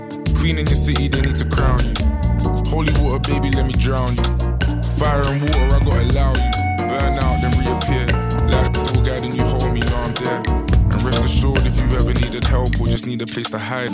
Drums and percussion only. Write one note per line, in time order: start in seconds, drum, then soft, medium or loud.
0.26 kick loud
0.26 closed hi-hat medium
0.49 closed hi-hat medium
0.69 closed hi-hat medium
0.92 closed hi-hat medium
1.13 kick loud
1.13 cross-stick loud
1.13 closed hi-hat medium
1.35 closed hi-hat soft
1.57 cross-stick medium
1.57 closed hi-hat medium
1.79 cross-stick medium
1.79 closed hi-hat soft
2.00 kick loud
2.00 closed hi-hat medium
2.23 closed hi-hat soft
2.44 closed hi-hat medium
2.65 closed hi-hat soft
2.88 kick loud
2.88 cross-stick loud
2.88 closed hi-hat medium
3.10 closed hi-hat soft
3.31 closed hi-hat medium
3.53 kick loud
3.53 closed hi-hat soft
3.74 kick loud
3.74 closed hi-hat medium
3.97 closed hi-hat medium
4.17 closed hi-hat medium
4.40 closed hi-hat medium
4.61 kick loud
4.61 cross-stick loud
4.61 closed hi-hat medium
4.83 closed hi-hat soft
5.04 closed hi-hat medium
5.27 cross-stick medium
5.27 closed hi-hat medium
5.47 kick loud
5.47 closed hi-hat medium
5.70 closed hi-hat soft
5.91 closed hi-hat medium
6.12 closed hi-hat soft
6.35 kick loud
6.35 cross-stick loud
6.35 closed hi-hat medium
6.58 closed hi-hat medium
6.78 closed hi-hat medium
7.00 kick loud
7.00 closed hi-hat soft
7.21 kick loud
7.21 closed hi-hat medium
7.21 crash medium
7.45 closed hi-hat medium
7.65 closed hi-hat medium
7.87 closed hi-hat medium
8.08 kick loud
8.08 cross-stick loud
8.08 closed hi-hat medium
8.30 closed hi-hat soft
8.52 cross-stick medium
8.52 closed hi-hat medium
8.75 cross-stick medium
8.75 closed hi-hat soft
8.95 kick loud
8.95 closed hi-hat medium
9.18 closed hi-hat soft
9.38 closed hi-hat medium
9.59 closed hi-hat soft
9.82 kick loud
9.82 cross-stick loud
9.82 closed hi-hat loud
10.05 closed hi-hat soft
10.25 closed hi-hat medium
10.47 kick medium
10.47 closed hi-hat soft
10.68 kick loud
10.68 closed hi-hat medium
10.92 closed hi-hat medium
11.12 closed hi-hat medium
11.35 closed hi-hat medium
11.55 kick loud
11.55 cross-stick loud
11.55 closed hi-hat medium
11.78 closed hi-hat soft
12.00 closed hi-hat medium
12.23 cross-stick medium
12.23 closed hi-hat medium
12.42 kick loud
12.42 closed hi-hat medium
12.66 closed hi-hat soft
12.87 closed hi-hat medium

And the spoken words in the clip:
Queen in your city, they need to crown you. Holy water, baby, let me drown you. Fire and water, I gotta allow you. Burn out, then reappear. Light still guiding you home, you know I'm there. And rest assured, if you ever needed help or just need a place to hide,